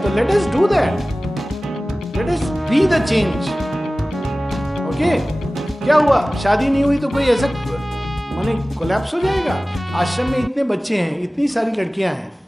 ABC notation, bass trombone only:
X:1
M:4/4
L:1/16
Q:1/4=114
K:G#dor
V:1 name="Bass trombone" clef=bass
z2 F,2 G,2 G,2 F,3 G, G,4- | G, z12 z3 | z4 F,2 B,2 G,2 G,2 G,4 | z16 |
z16 |]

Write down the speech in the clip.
तो let us do that let us be the change okay क्या हुआ? शादी नहीं हुई तो कोई ऐसा, माने कोलैप्स हो जाएगा? आश्रम में इतने बच्चे हैं, इतनी सारी लड़कियाँ हैं,